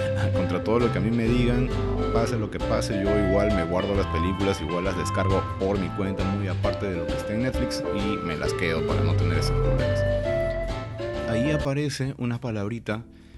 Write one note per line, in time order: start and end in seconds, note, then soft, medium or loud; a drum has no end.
0.00 0.34 G2 loud
0.00 0.31 C4 medium
0.00 0.31 C5 loud
0.21 snare soft
0.33 0.79 E2 medium
0.33 0.58 C3 medium
0.33 0.58 E3 medium
0.33 0.58 G3 medium
0.33 0.65 C4 medium
0.33 0.58 C4 medium
0.33 0.58 E4 medium
0.33 0.58 A4 medium
0.33 0.66 C5 medium
0.33 brush sweep soft
0.33 kick soft
0.33 snare soft
0.64 1.10 A3 medium
0.64 1.10 A4 medium
0.79 1.08 C2 medium
0.79 0.92 C3 medium
0.79 0.92 E3 medium
0.79 0.92 G3 medium
0.79 0.92 C4 medium
0.79 1.07 C4 medium
0.79 1.07 E4 medium
0.79 0.92 E4 medium
0.79 1.08 G4 medium
0.79 0.92 A4 medium
0.79 1.08 A4 medium
0.79 1.08 C5 medium
0.79 kick soft
0.79 snare medium
0.79 hi-hat pedal medium
1.10 muted upright bass stroke soft
1.10 snare soft
1.24 1.69 F1 medium
1.24 1.48 F3 medium
1.24 1.54 A3 medium
1.24 1.48 C4 soft
1.24 1.52 C4 medium
1.24 1.52 D4 medium
1.24 1.48 D4 medium
1.24 1.53 F4 medium
1.24 1.54 G4 medium
1.24 1.48 A4 medium
1.24 1.53 A4 medium
1.24 1.53 C5 medium
1.24 brush sweep soft
1.24 kick soft
1.24 snare soft
1.52 1.66 A3 medium
1.52 1.66 G#4 loud
1.67 2.14 G1 medium
1.67 1.82 F3 medium
1.67 1.97 A3 medium
1.67 1.82 C4 medium
1.67 1.82 D4 medium
1.67 1.96 G4 medium
1.67 1.82 A4 medium
1.67 kick soft
1.71 snare medium
1.71 hi-hat pedal medium
1.96 2.41 C4 medium
1.96 2.13 C4 medium
1.96 2.13 D4 medium
1.96 2.40 A4 loud
2.01 2.14 F4 medium
2.01 2.14 A4 medium
2.01 2.14 C5 medium
2.01 snare soft
2.15 2.43 A1 loud
2.15 2.38 F3 medium
2.15 2.38 C4 medium
2.15 2.38 D4 medium
2.15 2.38 A4 medium
2.15 brush sweep medium
2.15 kick soft
2.15 snare soft
2.45 muted upright bass stroke soft
2.59 2.88 B1 medium
2.59 2.72 F3 medium
2.59 2.72 C4 medium
2.59 2.72 D4 medium
2.59 2.90 D4 medium
2.59 2.72 A4 medium
2.59 2.88 C5 medium
2.59 kick soft
2.59 snare medium
2.59 hi-hat pedal medium
2.90 3.05 E4 medium
2.90 3.06 D5 medium
2.90 muted upright bass stroke soft
2.90 snare soft
3.04 3.49 C2 medium
3.04 3.28 C3 medium
3.04 3.28 E3 medium
3.04 3.28 G3 medium
3.04 3.31 C4 medium
3.04 3.28 C4 soft
3.04 3.32 E4 medium
3.04 3.28 E4 medium
3.04 3.81 E4 medium
3.04 3.32 G4 medium
3.04 3.32 A4 medium
3.04 3.28 A4 medium
3.04 3.32 C5 medium
3.04 3.80 E5 loud
3.04 brush sweep medium
3.04 kick soft
3.04 snare medium
3.49 3.93 D2 medium
3.49 3.62 C3 medium
3.49 3.62 E3 medium
3.49 3.62 G3 medium
3.49 3.62 C4 medium
3.49 3.62 E4 medium
3.49 3.62 A4 medium
3.49 kick soft
3.49 snare medium
3.49 hi-hat pedal medium
3.79 3.93 C4 medium
3.79 3.93 E4 medium
3.79 3.93 G4 medium
3.79 3.93 A4 medium
3.79 3.93 C5 medium
3.79 3.94 D5 medium
3.79 snare soft
3.94 4.38 E2 loud
3.94 4.17 C3 medium
3.94 4.17 E3 medium
3.94 4.17 G3 medium
3.94 4.17 C4 medium
3.94 4.18 E4 medium
3.94 4.18 A4 medium
3.94 4.24 C5 medium
3.94 brush sweep soft
3.94 kick soft
3.94 snare soft
4.25 4.69 A4 medium
4.39 4.83 F2 medium
4.39 4.52 C3 medium
4.39 4.52 E3 medium
4.39 4.52 G3 medium
4.39 4.52 C4 medium
4.39 4.52 E4 medium
4.39 4.52 A4 medium
4.39 kick soft
4.39 snare medium
4.39 hi-hat pedal medium
4.69 4.82 C5 medium
4.69 snare soft
4.83 5.28 G2 medium
4.83 5.07 C3 soft
4.83 5.08 E3 medium
4.83 5.08 G3 soft
4.83 5.11 C4 medium
4.83 5.08 C4 soft
4.83 5.11 E4 medium
4.83 5.08 E4 medium
4.83 5.11 G4 medium
4.83 5.12 A4 soft
4.83 5.08 A4 medium
4.83 5.71 C5 loud
4.83 5.12 C5 medium
4.83 brush sweep soft
4.83 kick soft
4.83 snare medium
5.29 5.73 E2 loud
5.29 5.41 C3 medium
5.29 5.42 E3 medium
5.29 5.42 G3 medium
5.29 5.42 C4 medium
5.29 5.42 E4 medium
5.29 5.42 A4 medium
5.29 kick soft
5.29 snare medium
5.29 hi-hat pedal medium
5.59 snare soft
5.74 6.02 A2 medium
5.74 5.97 C3 medium
5.74 5.97 E3 medium
5.74 5.98 G3 medium
5.74 5.98 C4 medium
5.74 5.98 E4 medium
5.74 5.98 A4 medium
5.74 brush sweep medium
5.74 kick soft
5.74 snare soft
6.03 6.17 C4 medium
6.03 6.17 E4 medium
6.03 6.17 G4 medium
6.03 6.18 A4 medium
6.03 6.18 B4 medium
6.03 muted upright bass stroke soft
6.19 6.63 G2 medium
6.19 6.31 C3 medium
6.19 6.31 E3 medium
6.19 6.32 G3 medium
6.19 6.32 C4 medium
6.19 6.32 E4 medium
6.19 6.32 A4 medium
6.19 kick soft
6.19 snare medium
6.19 hi-hat pedal medium
6.49 snare soft
6.63 7.07 F2 medium
6.63 6.87 F3 soft
6.63 6.87 C4 medium
6.63 6.87 D4 medium
6.63 6.72 F4 medium
6.63 6.87 A4 medium
6.63 6.70 D5 medium
6.63 brush sweep medium
6.63 kick soft
6.63 snare soft
6.94 7.50 D4 medium
6.94 7.50 C5 loud
7.08 7.53 E2 medium
7.08 7.21 F3 medium
7.08 7.21 C4 medium
7.08 7.21 D4 medium
7.08 7.21 A4 medium
7.08 kick soft
7.08 snare medium
7.08 hi-hat pedal medium
7.39 snare soft
7.54 7.98 D2 medium
7.54 7.77 F3 soft
7.54 7.77 C4 medium
7.54 7.77 D4 medium
7.54 7.86 D4 medium
7.54 7.77 A4 medium
7.54 7.86 C5 medium
7.54 brush sweep soft
7.54 kick soft
7.54 snare soft
7.83 7.97 C4 medium
7.83 8.46 C4 medium
7.83 7.97 D4 medium
7.83 7.97 F4 medium
7.83 7.98 A4 medium
7.83 8.47 A4 loud
7.83 7.98 C5 loud
7.98 8.43 A#1 medium
7.98 8.10 F3 medium
7.98 8.11 C4 medium
7.98 8.11 D4 medium
7.98 8.11 A4 medium
7.98 kick soft
7.98 snare medium
7.98 hi-hat pedal medium
8.30 snare soft
8.44 8.88 A1 medium
8.44 8.67 F3 medium
8.44 8.75 A3 medium
8.44 8.67 C4 medium
8.44 8.67 D4 soft
8.44 8.77 G4 medium
8.44 8.68 A4 medium
8.44 brush sweep soft
8.44 kick soft
8.44 snare medium
8.75 9.10 A3 medium
8.75 9.10 G#4 loud
8.88 9.33 G1 loud
8.88 9.01 F3 medium
8.88 9.16 C4 medium
8.88 9.01 C4 medium
8.88 9.16 D4 medium
8.88 9.01 D4 medium
8.88 9.17 F4 medium
8.88 9.01 A4 medium
8.88 9.17 A4 medium
8.88 9.17 C5 medium
8.88 kick soft
8.88 snare medium
8.88 hi-hat pedal medium
9.10 9.19 B3 medium
9.10 9.20 G#4 medium
9.18 9.66 C4 medium
9.18 9.64 A4 loud
9.18 snare soft
9.33 9.78 F1 loud
9.33 9.57 F3 medium
9.33 9.57 C4 medium
9.33 9.57 D4 medium
9.33 9.57 A4 medium
9.33 brush sweep medium
9.33 kick soft
9.33 snare soft
9.63 9.77 C4 medium
9.63 9.77 D4 medium
9.63 9.81 D4 medium
9.63 9.78 F4 medium
9.63 9.78 A4 medium
9.63 9.80 C5 loud
9.63 9.78 C5 medium
9.78 10.23 G1 loud
9.78 9.91 F3 medium
9.78 9.91 C4 medium
9.78 9.91 D4 medium
9.78 10.24 F4 medium
9.78 9.91 A4 medium
9.78 10.23 D5 loud
9.78 kick soft
9.78 snare medium
9.78 hi-hat pedal medium
10.09 snare soft
10.23 10.68 F1 medium
10.23 10.46 F3 soft
10.23 10.47 C4 soft
10.23 10.47 D4 medium
10.23 10.64 F4 medium
10.23 10.47 A4 soft
10.23 10.63 E5 loud
10.23 brush sweep soft
10.23 kick soft
10.23 snare soft
10.68 11.13 A1 medium
10.68 10.81 F3 medium
10.68 10.81 C4 medium
10.68 10.81 D4 medium
10.68 10.81 A4 medium
10.68 kick soft
10.68 snare medium
10.68 hi-hat pedal medium
10.98 11.65 F4 medium
10.98 11.65 D5 loud
10.98 snare soft
11.14 11.58 D2 loud
11.14 11.37 F3 medium
11.14 11.37 C4 medium
11.14 11.37 D4 medium
11.14 11.37 A4 medium
11.14 brush sweep soft
11.14 kick soft
11.14 snare soft
11.43 11.57 C4 medium
11.43 11.57 D4 medium
11.43 11.58 F4 medium
11.43 11.58 A4 medium
11.43 11.58 C5 loud
11.59 11.65 B1 medium
11.59 11.65 F3 medium
11.59 11.65 C4 medium
11.59 11.65 D4 medium
11.59 11.65 A4 medium
11.59 kick soft
11.59 snare medium
11.59 hi-hat pedal medium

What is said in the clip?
contra todo lo que a mí me digan, pase lo que pase, yo igual me guardo las películas, igual las descargo por mi cuenta muy aparte de lo que está en Netflix y me las quedo para no tener esos problemas. Ahí aparece una palabrita